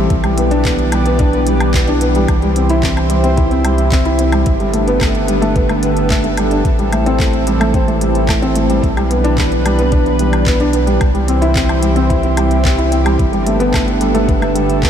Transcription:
Already playing: analog synth pad E3 G4, felt piano G3 A3 C4
0.10 sub bass B1, analog synth pad B3 D5, kick, closed hi-hat
0.24 felt piano G3, closed hi-hat, low woodblock
0.38 felt piano B3, closed hi-hat
0.51 felt piano D4, closed hi-hat
0.65 felt piano B3, kick, clap, closed hi-hat
0.79 closed hi-hat
0.92 felt piano G3, closed hi-hat, low woodblock
1.06 felt piano B3, closed hi-hat
1.19 felt piano D4, kick, closed hi-hat
1.33 felt piano B3, closed hi-hat
1.47 felt piano G3, closed hi-hat
1.60 closed hi-hat, low woodblock
1.74 felt piano B3, kick, clap, closed hi-hat
1.88 felt piano D4, closed hi-hat
2.01 felt piano B3, closed hi-hat
2.15 felt piano G3, closed hi-hat
2.28 sub bass C2, analog synth pad C4 C5, kick, closed hi-hat, low woodblock
2.42 felt piano G3, closed hi-hat
2.56 felt piano C4, closed hi-hat
2.70 felt piano E4, closed hi-hat
2.83 felt piano C4, kick, clap, closed hi-hat
2.97 closed hi-hat, low woodblock
3.10 felt piano G3, closed hi-hat
3.24 felt piano C4, closed hi-hat
3.37 felt piano E4, kick, closed hi-hat
3.51 felt piano C4, closed hi-hat
3.64 felt piano G3, closed hi-hat, low woodblock
3.78 closed hi-hat
3.92 felt piano C4, kick, clap, closed hi-hat
4.05 felt piano E4, closed hi-hat
4.19 felt piano C4, closed hi-hat
4.32 felt piano G3, closed hi-hat, low woodblock
4.46 sub bass G1, analog synth pad D3 B3 A4, kick, closed hi-hat
4.60 felt piano G3, closed hi-hat
4.74 felt piano A3, closed hi-hat
4.87 felt piano B3, closed hi-hat
5.01 felt piano A3, kick, clap, closed hi-hat, low woodblock
5.15 closed hi-hat
5.28 felt piano G3, closed hi-hat
5.42 felt piano A3, closed hi-hat
5.56 felt piano B3, kick, closed hi-hat
5.69 felt piano A3, closed hi-hat, low woodblock
5.83 felt piano B3, closed hi-hat
5.97 closed hi-hat
6.10 felt piano A3, kick, clap, closed hi-hat
6.24 felt piano A3, closed hi-hat
6.37 felt piano G3, closed hi-hat, low woodblock
6.51 felt piano D4, closed hi-hat
6.65 sub bass A1, analog synth pad E3 C4, kick, closed hi-hat
6.79 felt piano G3, closed hi-hat
6.93 felt piano A3, closed hi-hat, low woodblock
7.06 felt piano C4, closed hi-hat
7.20 felt piano A3, kick, clap, closed hi-hat
7.33 closed hi-hat
7.47 felt piano G3, closed hi-hat
7.60 felt piano A3, closed hi-hat, low woodblock
7.74 felt piano C4, kick, closed hi-hat
7.88 felt piano A3, closed hi-hat
8.01 felt piano G3, closed hi-hat
8.15 closed hi-hat
8.29 felt piano A3, kick, clap, closed hi-hat, low woodblock
8.42 felt piano C4, closed hi-hat
8.55 felt piano A3, closed hi-hat
8.69 felt piano G3, closed hi-hat
8.83 sub bass B1, analog synth pad D4 B4, kick, closed hi-hat
8.97 felt piano G3, closed hi-hat, low woodblock
9.11 felt piano B3, closed hi-hat
9.24 felt piano D4, closed hi-hat
9.38 felt piano B3, kick, clap, closed hi-hat
9.52 closed hi-hat
9.66 felt piano G3, closed hi-hat, low woodblock
9.79 felt piano B3, closed hi-hat
9.92 felt piano D4, kick, closed hi-hat
10.06 felt piano B3, closed hi-hat
10.19 felt piano G3, closed hi-hat
10.33 closed hi-hat, low woodblock
10.46 felt piano B3, kick, clap, closed hi-hat
10.60 felt piano D4, closed hi-hat
10.73 felt piano B3, closed hi-hat
10.87 felt piano G3, closed hi-hat
11.00 sub bass C2, analog synth pad E3 C4 G4 C5, kick, closed hi-hat, low woodblock
11.14 felt piano G3, closed hi-hat
11.28 felt piano C4, closed hi-hat
11.42 felt piano E4, closed hi-hat
11.55 felt piano C4, kick, clap, closed hi-hat
11.69 closed hi-hat, low woodblock
11.83 felt piano G3, closed hi-hat
11.96 felt piano C4, closed hi-hat
12.10 felt piano E4, kick, closed hi-hat
12.23 felt piano C4, closed hi-hat
12.37 felt piano G3, closed hi-hat, low woodblock
12.51 closed hi-hat
12.64 felt piano C4, kick, clap, closed hi-hat
12.78 felt piano E4, closed hi-hat
12.91 felt piano C4, closed hi-hat
13.05 felt piano G3, closed hi-hat, low woodblock
13.19 sub bass G1, analog synth pad D3 B3 A4, kick, closed hi-hat
13.33 felt piano G3, closed hi-hat
13.47 felt piano A3, closed hi-hat
13.60 felt piano B3, closed hi-hat
13.73 felt piano A3, kick, clap, closed hi-hat, low woodblock
13.88 closed hi-hat
14.01 felt piano G3, closed hi-hat
14.14 felt piano A3, closed hi-hat
14.28 felt piano B3, kick, closed hi-hat
14.42 felt piano A3, closed hi-hat, low woodblock
14.55 felt piano G3, closed hi-hat
14.70 closed hi-hat
14.83 felt piano B3, kick, clap, closed hi-hat

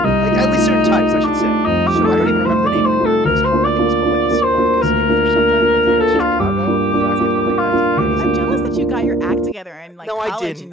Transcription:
0.04 grand piano C2, cor anglais D#4
0.30 grand piano A3 D#4 F4
0.56 grand piano A3 D#4 F4
0.84 grand piano A3 D#4 F4
1.12 grand piano A3 D#4 F4
1.24 cor anglais D4
1.39 grand piano A3 D#4 F4
1.66 grand piano F2, cor anglais D#4
1.87 cor anglais G4
1.95 grand piano A3 D#4 F4
2.05 cor anglais A4
2.20 grand piano A3 D#4 F4
2.26 cor anglais A#4
2.46 grand piano A3 D#4 F4, cor anglais C5
2.67 cor anglais D5
2.73 grand piano A3 D#4 F4
2.85 cor anglais C5
3.00 grand piano A3 D#4 F4
3.06 cor anglais A4
3.25 grand piano D2, cor anglais A#4
3.45 cor anglais C5
3.52 grand piano A#3 D4 F4
3.65 cor anglais D5
3.79 grand piano A#3 D4 F4
4.05 grand piano A#3 D4 F4
4.31 grand piano A#3 D4 F4
4.43 cor anglais C5
4.58 grand piano A#3 D4 F4
4.82 grand piano D2, cor anglais A#4
5.09 grand piano A#3 D4 F4
5.35 grand piano A#3 D4 F4
5.61 grand piano A#3 D4 F4
5.87 grand piano A#3 D4 F4
6.00 cor anglais A4
6.14 grand piano A#3 D4 F4
6.20 cor anglais F4
6.40 grand piano G2, cor anglais G4
6.67 grand piano A#3 D4 F4
6.93 grand piano A#3 D4 F4
7.19 grand piano A#3 D4 F4
7.46 grand piano A#3 D4 F4
7.58 cor anglais F4
7.72 grand piano A#3 D4 F4
7.97 grand piano D2, cor anglais G4
8.23 grand piano A#3 D4 F4
8.50 grand piano A#3 D4 F4
8.76 grand piano A#3 D4 F4
9.02 grand piano A#3 D4 F4
9.29 grand piano A#3 D4 F4

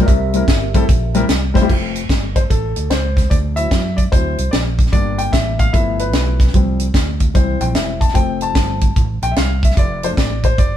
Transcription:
0.00 grand piano G3 D4 F4 A#4
0.06 fingered electric bass C2, grand piano C3, tine electric piano G4 A#4 E5, kick, closed hi-hat
0.33 grand piano G3 C4 E4 A#4, closed hi-hat
0.48 fingered electric bass G1, kick, snare, closed hi-hat
0.74 grand piano G3 C4 E4 A4, kick, closed hi-hat
0.89 fingered electric bass A#1, kick, closed hi-hat
1.14 grand piano G3 C4 E4 A#4, closed hi-hat
1.29 fingered electric bass C2, snare, closed hi-hat
1.54 grand piano G3 C4 E4 C5, kick, snare, closed hi-hat
1.62 grand piano G3 C4 E4 G4
1.69 fingered electric bass F1, grand piano A3 C4 F4, kick, crash
1.95 closed hi-hat
2.09 fingered electric bass G1, kick, snare, closed hi-hat
2.36 grand piano C5, kick, closed hi-hat
2.50 fingered electric bass A1, grand piano A4, kick, closed hi-hat
2.76 fingered electric bass D2, closed hi-hat
2.90 fingered electric bass C#2, grand piano C5, snare, closed hi-hat
3.17 kick, snare, closed hi-hat
3.30 fingered electric bass D2, grand piano D5, kick, closed hi-hat
3.56 grand piano F#3 C4 E4 E5, closed hi-hat
3.71 fingered electric bass F#2, kick, snare, closed hi-hat
3.97 grand piano D5, kick, closed hi-hat
4.12 fingered electric bass D2, grand piano F#3 C4 E4 C5, kick, closed hi-hat
4.38 fingered electric bass C2, closed hi-hat
4.51 fingered electric bass A#1, grand piano D5, snare, closed hi-hat
4.79 kick, closed hi-hat
4.86 snare
4.92 fingered electric bass G1, grand piano G3 A#3 D4 D5, kick, closed hi-hat
5.18 grand piano G5, closed hi-hat
5.32 fingered electric bass A1, grand piano E5, kick, snare, closed hi-hat
5.59 grand piano F5, kick, closed hi-hat
5.73 fingered electric bass G1, grand piano F3 A3 B3 E4 E5, kick, closed hi-hat
5.99 grand piano B4, closed hi-hat
6.13 fingered electric bass B1, snare, closed hi-hat
6.40 kick, snare, closed hi-hat
6.47 snare
6.54 fingered electric bass C2, grand piano F3 G3 C4, kick, closed hi-hat
6.79 closed hi-hat
6.94 fingered electric bass D2, kick, snare, closed hi-hat
7.20 kick, closed hi-hat
7.34 fingered electric bass C2, grand piano E3 G3 C4 C5, kick, closed hi-hat
7.61 fingered electric bass A#1, grand piano G5, closed hi-hat
7.75 fingered electric bass E1, grand piano E5, snare, closed hi-hat
8.01 grand piano A5, kick, closed hi-hat
8.08 snare
8.14 fingered electric bass F1, grand piano F3 A3 C4 G5, kick, closed hi-hat
8.41 grand piano A5, closed hi-hat
8.55 fingered electric bass G1, kick, snare, closed hi-hat
8.81 kick, closed hi-hat
8.96 fingered electric bass A1, kick, closed hi-hat
9.22 fingered electric bass A#1, grand piano G5, closed hi-hat
9.31 grand piano E5
9.36 fingered electric bass C2, grand piano F5, snare, closed hi-hat
9.63 grand piano E5, kick, closed hi-hat
9.70 snare
9.77 fingered electric bass F1, grand piano D5, kick, closed hi-hat
10.03 grand piano F3 A3 D4 C5, closed hi-hat
10.17 fingered electric bass A1, grand piano D5, kick, snare, closed hi-hat
10.43 grand piano C5, kick, closed hi-hat
10.58 fingered electric bass G1, grand piano D5, kick, closed hi-hat

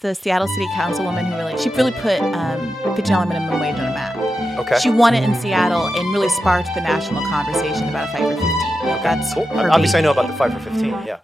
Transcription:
0.44 cello section G2, violin section B5
0.67 violin section A5
0.88 viola section D3 D4, violin section B4 D5 G5
1.11 cello section A2, violin section F#5
1.33 violin section E5
1.54 viola section D3 D4, violin section A4 C5 D5
1.77 cello section B2, violin section E5
2.00 violin section D5
2.21 viola section G3 D4, violin section G4 B4 D5
2.43 cello section C3, violin section C5
2.86 viola section G3 E4, violin section G4 C5
3.08 cello section G2, violin section A5
3.30 violin section G5
3.51 viola section B3 D4, violin section G4 B4 F#5
3.74 cello section C2, violin section E5
4.18 viola section A3 E4, violin section A4 C5 G5
4.41 cello section D2, violin section F#5
4.86 viola section A3 D4, violin section A4 D5
5.09 cello section C3
5.22 violin section A5
5.32 cello section B2, violin section G5
5.45 violin section A5
5.54 cello section A2, viola section A3 D4, violin section A4 D5 B5
5.66 violin section C6
5.77 cello section D2, violin section D6
5.99 violin section C6
6.22 viola section F#3 F#4, violin section B4 D5 B5
6.43 cello section E2, violin section A5
6.67 violin section G5
6.89 viola section G3 E4, violin section B4 E5
7.11 cello section C2, violin section B5
7.32 violin section A5
7.53 viola section E3 E4, violin section A4 C5 G5
7.75 cello section D2, violin section F#5
7.97 violin section E5
8.19 viola section A3 D4, violin section A4 D5
8.39 cello section E2, violin section B5
8.63 violin section A5
8.84 viola section G3 C4, violin section E4 C5 G5
9.06 cello section D2, violin section F#5
9.52 viola section A3 D4, violin section A4 C5 F#5
9.75 cello section G2, violin section G5
10.22 viola section B3 D4, violin section G4 B4
10.45 cello section D2, viola section B3
10.68 viola section A3
10.91 viola section G3, violin section G4 B4

